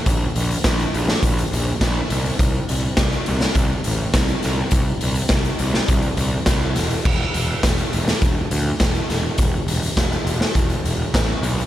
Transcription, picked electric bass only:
0.06 0.25 A#1 medium
0.36 0.55 A#1 medium
0.65 0.83 A#1 medium
0.94 1.13 A#1 medium
1.23 1.41 A#1 medium
1.52 1.71 A#1 medium
1.81 2.00 A#1 loud
2.11 2.29 C2 loud
2.39 2.58 C2 medium
2.70 2.88 C2 loud
2.98 3.16 C2 medium
3.28 3.46 C2 loud
3.55 3.74 C2 medium
3.86 4.04 A1 medium
4.14 4.33 C2 medium
4.45 4.63 C2 medium
4.72 4.91 C2 medium
5.03 5.21 C2 medium
5.30 5.49 C2 medium
5.60 5.78 C2 medium
5.89 6.07 C2 medium
6.17 6.36 C2 medium
6.46 6.78 C2 medium
6.76 6.95 E1 medium
7.05 7.24 E1 medium
7.35 7.54 E1 medium
7.63 7.82 E1 loud
7.94 8.12 E1 medium
8.22 8.41 E1 medium
8.52 8.70 D2 medium
8.81 8.99 E1 loud
9.10 9.29 E1 medium
9.39 9.57 E1 medium
9.67 9.86 E1 loud
9.97 10.16 E1 loud
10.25 10.44 E1 medium
10.56 10.74 E1 medium
10.84 11.03 E1 medium
11.14 11.33 A1 loud
11.42 11.61 B1 loud

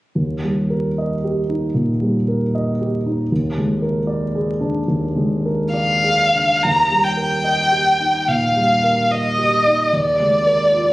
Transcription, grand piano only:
0.15 1.71 D#2 soft
0.43 0.86 G3 soft
0.70 1.12 A#4 soft
0.98 1.39 D#5 soft
1.24 1.65 G4 soft
1.49 1.90 D#4 soft
1.74 2.16 A#2 soft
2.01 2.43 G3 soft
2.28 2.69 A#4 soft
2.55 2.96 D#5 soft
2.81 3.21 G4 soft
3.06 3.31 D#4 soft
3.32 4.84 D#2 soft
3.57 3.98 G#3 soft
3.82 4.23 A#4 soft
4.07 4.50 D5 soft
4.35 4.78 G#4 soft
4.61 5.05 D4 soft
4.88 6.59 D#2 soft
5.16 5.62 G#3 soft
5.45 5.92 A#4 soft
5.73 6.23 D5 soft
6.04 6.52 G#4 soft
6.35 6.64 D4 soft
6.64 8.25 D#2 soft
6.90 7.34 G3 soft
7.17 7.61 A#4 soft
7.44 7.89 D#5 soft
7.72 8.17 G4 soft
8.00 8.45 D#4 soft
8.28 8.72 A#2 soft
8.55 9.00 G3 soft
8.84 9.28 A#4 soft
9.11 9.55 D#5 soft
9.38 9.82 G4 soft
9.67 9.94 D#4 soft
9.93 10.92 D#2 soft
10.20 10.63 G#3 soft
10.46 10.89 A#4 soft
10.72 10.92 F4 soft

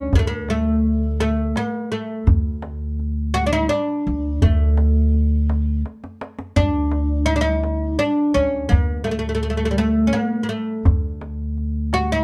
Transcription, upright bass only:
0.00 0.11 D2 medium
0.13 1.52 D2 medium
2.27 3.66 D2 medium
4.07 4.40 D2 medium
4.43 5.81 D2 medium
6.56 7.95 D2 medium
8.35 8.69 D2 medium
8.71 10.10 D2 medium
10.86 12.23 D2 medium

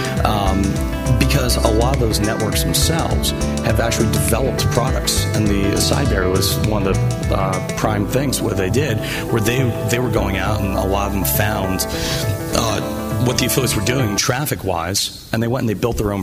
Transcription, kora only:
0.00 0.15 E3 medium
0.00 0.49 C4 medium
0.00 0.55 D4 medium
0.00 0.92 E4 medium
0.00 1.29 G4 loud
0.05 0.33 A3 medium
0.17 0.62 E3 loud
0.34 0.75 A3 medium
0.46 1.78 A4 loud
0.63 0.81 E3 medium
0.76 1.51 A3 medium
0.93 1.34 E4 loud
1.05 2.85 C4 medium
1.22 2.90 D4 medium
1.34 1.63 E4 loud
1.51 1.93 A3 medium
1.64 1.80 E4 medium
1.81 3.28 E4 medium
1.94 2.39 A3 medium
2.11 2.51 E3 medium
2.23 3.64 G4 loud
2.40 2.69 A3 medium
2.52 2.98 E3 loud
2.69 3.11 A3 medium
2.82 4.13 A4 loud
2.99 3.16 E3 medium
3.11 3.86 A3 medium
3.28 3.69 E4 loud
3.40 5.20 C4 medium
3.57 5.25 D4 medium
3.70 3.99 E4 loud
3.87 4.28 A3 medium
3.99 4.16 E4 medium
4.16 5.63 E4 medium
4.29 4.75 A3 medium
4.46 4.86 E3 medium
4.58 5.99 G4 loud
4.75 5.04 A3 medium
4.87 5.33 E3 loud
5.04 5.46 A3 medium
5.17 6.49 A4 loud
5.34 5.51 E3 medium
5.46 6.21 A3 medium
5.63 6.05 E4 loud
5.76 6.93 B3 medium
5.93 7.61 D4 medium
6.05 6.34 E4 loud
6.22 6.63 A3 medium
6.34 6.51 E4 medium
6.51 7.10 E4 medium
6.64 7.39 A3 medium
6.81 7.87 E3 medium
6.94 8.17 B3 loud
7.11 7.98 E4 medium
7.23 8.55 A4 medium
7.40 7.52 A3 medium
7.53 7.69 A3 loud
7.69 7.81 A3 loud
7.81 8.57 A3 medium
7.98 8.40 E4 medium
8.11 9.91 C4 medium
8.27 9.95 D4 medium
8.40 8.69 E4 medium
8.57 8.99 A3 medium
8.70 8.86 E4 medium
8.87 10.33 E4 medium
8.99 9.45 A3 medium
9.16 9.57 E3 medium
9.29 10.70 G4 medium
9.46 9.75 A3 medium
9.58 10.03 E3 medium
9.75 10.17 A3 medium
9.87 11.19 A4 medium
10.04 10.22 E3 medium
10.17 10.92 A3 medium
10.34 10.75 E4 medium
10.46 12.26 C4 medium
10.63 12.31 D4 medium
10.76 11.04 E4 medium
10.92 11.34 A3 medium
11.05 11.22 E4 medium
11.22 12.69 E4 medium
11.34 11.80 A3 medium
11.51 11.92 E3 medium
11.64 13.05 G4 medium
11.81 12.10 A3 medium
11.93 12.38 E3 medium
12.10 12.52 A3 medium
12.23 13.54 A4 medium
12.40 12.57 E3 medium
12.52 13.28 A3 medium
12.69 13.10 E4 medium
12.82 14.18 C4 medium
12.99 14.18 D4 medium
13.11 13.40 E4 medium
13.28 13.69 A3 medium
13.40 13.57 E4 medium
13.57 14.18 E4 medium
13.69 14.16 A3 medium
13.87 14.18 E3 medium
13.99 14.18 G4 medium

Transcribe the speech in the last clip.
um, because a lot of those networks themselves have actually developed products and the Cyber was one of the uh, prime things where they did, where they they were going out and a lot of them found. Uh, what the affiliates were doing traffic wise, and they went and they built their own